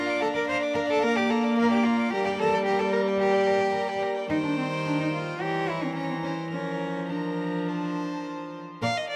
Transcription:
0.00 1.05 D4 medium
0.00 0.21 F4 loud
0.00 0.11 A#5 medium
0.06 0.21 D5 medium
0.06 0.23 D6 medium
0.20 0.27 A4 loud
0.20 0.36 F5 medium
0.20 0.35 A#5 medium
0.34 0.48 A#4 medium
0.34 0.46 D5 medium
0.34 0.47 D6 medium
0.47 0.57 C5 loud
0.47 0.62 F5 medium
0.47 0.64 A#5 medium
0.60 0.75 D5 medium
0.60 0.75 D6 medium
0.74 0.81 A#4 medium
0.74 0.88 F5 medium
0.74 0.91 A#5 medium
0.87 1.04 A4 medium
0.87 1.00 D5 medium
0.87 1.02 D6 medium
1.01 2.14 A#3 medium
1.01 1.18 A#4 loud
1.01 1.17 F5 medium
1.01 1.18 A#5 medium
1.16 1.31 G4 medium
1.16 1.32 D5 medium
1.16 1.32 D6 medium
1.29 1.57 A4 medium
1.29 1.45 F5 medium
1.29 1.46 A#5 medium
1.44 1.58 D5 medium
1.44 1.58 D6 medium
1.57 1.70 A#4 loud
1.57 1.73 F5 medium
1.57 1.73 A#5 medium
1.71 1.85 G4 medium
1.71 1.87 D5 medium
1.71 1.87 D6 medium
1.83 2.12 F4 medium
1.83 1.98 F5 medium
1.83 2.01 A#5 medium
1.97 2.11 D5 soft
1.97 2.12 D6 medium
2.11 4.29 G3 medium
2.11 2.25 G4 loud
2.11 2.26 A#4 medium
2.11 2.27 A#5 medium
2.24 2.31 G4 medium
2.24 2.42 D5 medium
2.24 2.41 G5 medium
2.38 2.65 A4 loud
2.38 2.56 A#4 medium
2.38 2.56 A#5 medium
2.54 2.66 D5 medium
2.54 2.66 G5 medium
2.65 2.81 G4 medium
2.65 2.81 A#4 medium
2.65 2.82 A#5 medium
2.79 2.92 A4 medium
2.79 2.94 D5 medium
2.79 2.95 G5 medium
2.92 3.00 A#4 medium
2.92 3.08 A#4 medium
2.92 3.09 A#5 medium
3.07 3.18 D5 medium
3.07 3.20 G5 medium
3.19 4.01 G4 loud
3.19 3.34 A#4 medium
3.19 3.33 A#5 medium
3.32 3.48 D5 medium
3.32 3.48 G5 medium
3.47 3.61 A#4 medium
3.47 3.63 A#5 medium
3.59 3.72 D5 medium
3.59 3.73 G5 medium
3.72 3.89 A#4 medium
3.72 3.90 A#5 medium
3.87 4.04 D5 soft
3.87 4.04 G5 medium
4.02 4.19 A#4 medium
4.02 4.16 A#5 soft
4.15 4.30 D5 soft
4.15 4.30 G5 medium
4.30 5.37 D#3 medium
4.30 4.36 D#4 loud
4.30 5.37 C5 medium
4.30 5.38 G5 medium
4.44 4.57 D4 medium
4.58 4.66 C4 medium
4.86 5.00 D4 medium
5.00 5.06 D#4 medium
5.13 5.43 F4 medium
5.40 6.54 E3 medium
5.40 5.71 G4 medium
5.40 5.94 C#5 medium
5.40 5.95 A#5 medium
5.69 5.85 E4 medium
5.83 5.97 C4 medium
5.95 6.10 C#4 medium
5.95 6.23 C#5 medium
5.95 6.50 A#5 medium
6.10 6.16 C4 medium
6.23 6.32 C#4 medium
6.23 6.51 C5 soft
6.50 8.62 F3 medium
6.50 7.12 C#4 medium
6.50 7.09 A#4 soft
6.50 7.08 A#5 soft
7.09 8.54 D4 medium
7.09 7.70 A#4 soft
7.09 7.70 A#5 soft
7.68 8.62 C5 medium
7.68 8.61 A5 soft
8.81 8.88 A#2 medium
8.81 8.87 A#4 medium
8.81 8.88 D5 medium
8.81 8.99 F5 medium
8.97 9.09 D#5 medium
9.10 9.15 D5 medium

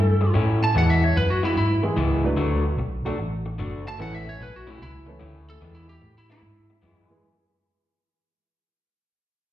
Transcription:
0.00 0.33 G2 medium
0.00 0.33 A4 loud
0.21 muted clean electric guitar stroke soft
0.34 0.62 A2 medium
0.34 0.75 A2 medium
0.34 0.62 A3 medium
0.34 0.61 C#4 medium
0.34 0.61 E4 medium
0.62 0.76 A5 medium
0.62 muted clean electric guitar stroke soft
0.75 1.15 E2 medium
0.75 1.03 E3 medium
0.75 1.03 G#3 medium
0.75 1.02 B3 medium
0.75 1.02 E4 medium
0.75 0.90 F#5 medium
0.90 1.04 E5 medium
1.03 1.16 C#5 medium
1.03 muted clean electric guitar stroke soft
1.16 1.56 F#2 medium
1.16 1.30 B4 medium
1.16 muted clean electric guitar stroke soft
1.30 1.43 F#4 medium
1.43 1.55 E3 medium
1.43 1.55 G#3 medium
1.43 1.56 B3 medium
1.43 1.56 E4 loud
1.43 1.56 E4 medium
1.56 1.96 G#2 medium
1.56 1.84 E4 medium
1.56 muted clean electric guitar stroke soft
1.83 1.95 E3 medium
1.83 1.95 G#3 medium
1.83 1.96 B3 medium
1.83 1.96 E4 medium
1.83 1.96 G#4 medium
1.83 muted clean electric guitar stroke soft
1.97 2.36 C#2 medium
1.97 2.24 E3 medium
1.97 2.24 G#3 medium
1.97 2.24 B3 loud
1.97 2.23 E4 medium
2.24 2.75 F#3 medium
2.24 2.75 A3 medium
2.24 2.76 D4 medium
2.24 2.76 F#4 medium
2.24 2.76 B4 medium
2.24 muted clean electric guitar stroke soft
2.37 2.77 D2 medium
2.37 2.65 D3 medium
2.37 2.65 A3 medium
2.37 2.64 D4 medium
2.37 2.64 F#4 loud
2.65 muted clean electric guitar stroke soft
2.77 3.03 B1 medium
2.77 muted clean electric guitar stroke soft
3.05 3.17 D3 medium
3.05 3.17 F#3 medium
3.05 3.18 A3 medium
3.05 3.17 A3 medium
3.05 3.18 D4 medium
3.05 3.18 F#4 medium
3.05 3.18 A4 medium
3.05 muted fingered electric bass stroke soft
3.18 3.58 A1 medium
3.18 muted clean electric guitar stroke soft
3.46 muted clean electric guitar stroke medium
3.58 3.98 F#1 medium
3.58 3.86 D3 medium
3.58 3.86 A3 medium
3.58 3.86 D4 medium
3.58 3.85 F#4 loud
3.87 4.00 A5 medium
3.87 muted clean electric guitar stroke medium
3.98 4.39 A1 medium
3.98 4.27 A2 medium
3.98 4.24 E3 medium
3.98 4.26 A3 medium
3.98 4.25 A3 medium
3.98 4.24 C#4 medium
3.98 4.26 C#4 medium
3.98 4.25 E4 medium
3.98 4.25 A4 medium
3.98 4.14 F#5 medium
4.15 4.27 E5 medium
4.27 4.41 C#5 medium
4.27 muted clean electric guitar stroke soft
4.40 4.80 B1 medium
4.40 4.55 B4 medium
4.40 muted clean electric guitar stroke soft
4.56 4.70 F#4 medium
4.67 4.79 A2 medium
4.67 4.79 A3 medium
4.67 4.79 C#4 medium
4.67 4.79 E4 medium
4.67 4.81 E4 medium
4.80 5.20 C#2 medium
4.80 5.08 E4 medium
4.80 muted clean electric guitar stroke soft
5.06 5.20 E3 medium
5.06 5.20 A3 medium
5.06 5.20 C#4 medium
5.06 5.20 E4 medium
5.06 5.20 A4 medium
5.06 muted clean electric guitar stroke soft
5.19 5.61 D2 medium
5.19 5.48 A2 loud
5.19 5.47 A3 medium
5.19 5.47 C#4 medium
5.19 5.47 E4 loud
5.48 5.75 A4 medium
5.48 muted clean electric guitar stroke medium
5.61 6.01 E2 medium
5.61 5.89 E3 medium
5.61 5.88 G#3 medium
5.61 5.88 B3 loud
5.61 5.87 E4 loud
5.75 5.88 E4 medium
5.89 6.15 G4 medium
5.89 muted clean electric guitar stroke soft
6.01 6.41 A2 medium
6.01 muted clean electric guitar stroke soft
6.18 6.30 E4 medium
6.30 6.42 E3 medium
6.30 6.42 G#3 medium
6.30 6.42 B3 medium
6.30 6.42 E4 medium
6.30 7.22 E4 loud
6.42 6.82 G#2 medium
6.42 muted clean electric guitar stroke soft
6.70 muted clean electric guitar stroke soft
6.82 7.23 F#2 medium
6.82 7.10 E3 medium
6.82 7.10 G#3 medium
6.82 7.10 B3 medium
6.82 7.10 E4 loud
7.09 7.23 E3 medium
7.09 7.23 G#3 medium
7.09 7.24 B3 medium
7.09 7.24 E4 medium
7.09 7.24 G#4 medium
7.09 muted clean electric guitar stroke soft

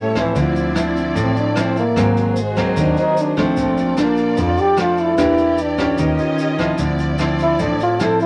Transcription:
0.00 0.33 A2 medium
0.00 0.12 G3 medium
0.00 0.34 A3 medium
0.00 0.18 A3 medium
0.00 0.12 C#4 medium
0.00 0.12 E4 medium
0.00 1.94 E4 medium
0.00 0.33 G4 medium
0.00 0.35 C#5 medium
0.15 0.42 E3 medium
0.15 0.72 F3 medium
0.15 0.73 C4 medium
0.15 0.73 E4 medium
0.15 kick soft
0.15 cross-stick medium
0.15 closed hi-hat soft
0.15 shaker soft
0.35 1.12 D2 medium
0.35 1.14 D3 soft
0.35 1.95 C4 medium
0.35 1.95 D5 medium
0.35 kick medium
0.35 closed hi-hat medium
0.35 shaker medium
0.41 0.78 F3 medium
0.56 closed hi-hat soft
0.56 shaker soft
0.75 1.52 F3 soft
0.75 1.53 C4 soft
0.75 1.53 E4 medium
0.75 cross-stick medium
0.75 closed hi-hat soft
0.75 shaker medium
0.96 closed hi-hat soft
0.96 shaker soft
1.15 1.34 A1 medium
1.15 1.94 A2 medium
1.15 kick medium
1.15 closed hi-hat soft
1.15 shaker medium
1.22 1.38 C4 medium
1.36 1.63 D4 medium
1.36 closed hi-hat soft
1.36 shaker soft
1.56 1.82 F3 medium
1.56 1.82 C4 medium
1.56 1.83 E4 medium
1.56 cross-stick medium
1.56 closed hi-hat soft
1.56 shaker medium
1.61 1.79 C4 medium
1.76 2.43 A#3 medium
1.76 closed hi-hat soft
1.76 shaker soft
1.96 2.73 G#1 medium
1.96 2.75 G#2 soft
1.96 2.36 F#3 soft
1.96 2.36 A#3 soft
1.96 2.37 C4 medium
1.96 3.56 F#4 medium
1.96 3.56 G#4 medium
1.96 3.56 C5 medium
1.96 kick medium
1.96 cross-stick medium
1.96 closed hi-hat medium
1.96 shaker medium
2.17 closed hi-hat soft
2.17 shaker soft
2.36 closed hi-hat soft
2.36 shaker medium
2.41 2.83 G#3 medium
2.56 3.34 F#3 medium
2.56 3.34 A#3 medium
2.56 3.35 C4 medium
2.56 kick medium
2.56 cross-stick medium
2.56 closed hi-hat soft
2.56 shaker soft
2.76 2.96 D#2 medium
2.76 3.55 D#3 medium
2.76 kick medium
2.76 closed hi-hat medium
2.76 shaker medium
2.81 3.01 D4 medium
2.96 3.23 D#4 loud
2.96 closed hi-hat soft
2.96 shaker soft
3.17 closed hi-hat soft
3.17 shaker medium
3.21 3.41 D4 medium
3.37 3.94 F3 medium
3.37 3.94 A3 medium
3.37 4.03 C4 medium
3.37 3.94 D4 medium
3.37 kick medium
3.37 cross-stick medium
3.37 closed hi-hat soft
3.37 shaker soft
3.57 4.34 A#1 medium
3.57 4.36 A#2 soft
3.57 5.17 F4 medium
3.57 5.17 A4 medium
3.57 5.16 D5 medium
3.57 kick medium
3.57 closed hi-hat medium
3.57 shaker medium
3.77 closed hi-hat soft
3.77 shaker soft
3.97 4.74 F3 soft
3.97 4.75 D4 medium
3.97 cross-stick medium
3.97 closed hi-hat soft
3.97 shaker medium
4.01 4.43 A#3 medium
4.17 closed hi-hat soft
4.17 shaker soft
4.37 5.16 F2 medium
4.37 4.56 F2 medium
4.37 kick medium
4.37 closed hi-hat medium
4.37 shaker medium
4.41 4.62 F4 medium
4.57 4.83 G4 loud
4.57 closed hi-hat soft
4.57 shaker soft
4.77 5.14 F3 medium
4.77 5.15 A3 medium
4.77 5.15 D4 medium
4.77 cross-stick medium
4.77 closed hi-hat soft
4.77 shaker medium
4.81 5.02 F4 medium
4.97 5.63 E4 loud
4.97 closed hi-hat soft
4.97 shaker soft
5.18 5.95 E2 medium
5.18 5.96 E3 medium
5.18 5.58 A#3 soft
5.18 5.58 D4 medium
5.18 5.98 E4 medium
5.18 5.98 G4 medium
5.18 5.58 G4 medium
5.18 5.98 D5 medium
5.18 kick medium
5.18 cross-stick medium
5.18 closed hi-hat medium
5.18 shaker medium
5.38 closed hi-hat soft
5.38 shaker soft
5.58 closed hi-hat soft
5.58 shaker medium
5.62 6.00 D4 medium
5.78 6.55 C#4 medium
5.78 6.56 F4 medium
5.78 6.56 G4 medium
5.78 kick medium
5.78 cross-stick medium
5.78 closed hi-hat soft
5.78 shaker soft
5.98 6.17 D#2 medium
5.98 6.77 D#3 medium
5.98 6.78 C#4 medium
5.98 6.78 F4 medium
5.98 6.78 G4 medium
5.98 6.78 D#5 medium
5.98 kick medium
5.98 closed hi-hat medium
5.98 shaker medium
6.18 closed hi-hat soft
6.18 shaker soft
6.38 closed hi-hat soft
6.38 shaker medium
6.58 7.16 F3 medium
6.58 7.16 C4 medium
6.58 7.16 E4 medium
6.58 kick soft
6.58 cross-stick medium
6.58 closed hi-hat soft
6.58 shaker soft
6.78 7.56 D2 medium
6.78 7.58 D3 soft
6.78 8.25 C4 medium
6.78 8.25 E4 medium
6.78 8.25 D5 medium
6.78 kick medium
6.78 closed hi-hat medium
6.78 shaker medium
6.99 closed hi-hat soft
6.99 shaker soft
7.18 7.73 F3 medium
7.18 7.74 C4 soft
7.18 7.74 E4 medium
7.18 cross-stick medium
7.18 closed hi-hat soft
7.18 shaker medium
7.39 7.65 E4 medium
7.39 closed hi-hat soft
7.39 shaker soft
7.59 7.78 A1 loud
7.59 8.25 A2 medium
7.59 kick medium
7.59 closed hi-hat medium
7.59 shaker medium
7.64 7.82 D4 medium
7.79 closed hi-hat soft
7.79 shaker soft
7.83 8.05 F4 medium
8.00 8.25 F3 medium
8.00 8.25 C4 medium
8.00 8.25 E4 medium
8.00 cross-stick medium
8.00 closed hi-hat soft
8.00 shaker medium
8.04 8.22 A4 medium
8.20 closed hi-hat soft
8.20 shaker soft

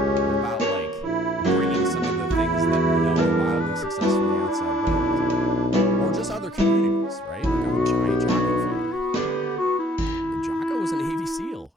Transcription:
0.00 0.51 C#2 loud
0.00 0.70 C#4 loud
0.00 1.04 G4 medium
0.16 ride soft
0.60 1.03 A#3 medium
0.60 0.80 D4 medium
0.60 1.03 C#5 medium
0.60 snare medium
0.60 ride soft
1.03 1.42 A#1 medium
1.03 1.47 E4 medium
1.44 1.84 C#2 medium
1.44 1.88 F#3 medium
1.44 1.88 A#3 medium
1.44 1.89 C#4 medium
1.44 2.34 F#4 loud
1.44 snare soft
1.73 snare medium
1.88 2.27 E2 medium
2.02 snare medium
2.30 3.85 E2 loud
2.30 3.19 E4 loud
2.30 2.56 E4 medium
2.30 kick medium
2.30 ride soft
2.55 2.99 F#4 medium
2.73 ride medium
2.97 3.20 G4 medium
3.16 3.59 G3 medium
3.16 3.60 B3 medium
3.16 4.00 D4 medium
3.16 3.61 E4 medium
3.16 3.61 A#4 medium
3.16 snare medium
3.16 ride soft
3.60 3.84 B4 medium
3.83 4.07 G4 medium
4.01 4.44 G3 medium
4.01 4.45 B3 medium
4.01 5.69 D4 medium
4.01 4.45 E4 medium
4.01 snare medium
4.01 ride soft
4.05 4.49 F#4 medium
4.47 6.17 E4 medium
4.87 6.41 B1 loud
4.87 kick medium
4.87 ride soft
5.30 ride medium
5.73 6.16 G3 medium
5.73 6.16 B3 medium
5.73 6.17 C#4 medium
5.73 6.17 E4 medium
5.73 snare medium
5.73 ride soft
6.15 6.52 D4 medium
6.52 6.59 D#4 medium
6.58 7.01 G3 medium
6.58 7.02 B3 medium
6.58 6.78 E4 medium
6.58 7.02 E4 medium
6.58 snare medium
6.58 ride soft
7.02 7.46 C#4 medium
7.43 8.97 B1 loud
7.43 9.96 B3 medium
7.43 7.64 E4 loud
7.43 kick medium
7.43 ride soft
7.65 8.05 F#4 medium
7.86 ride medium
8.08 8.28 G4 loud
8.28 8.71 F#3 medium
8.28 8.72 B3 medium
8.28 8.72 D4 medium
8.28 8.74 F#4 loud
8.28 snare medium
8.28 ride soft
8.72 8.94 E4 medium
8.92 9.17 F#4 medium
9.14 9.57 D3 medium
9.14 9.57 B3 medium
9.14 9.58 D4 medium
9.14 9.57 G4 medium
9.14 snare medium
9.14 ride soft
9.58 9.77 F#4 medium
9.79 11.66 E4 medium
9.98 kick medium
9.98 crash medium

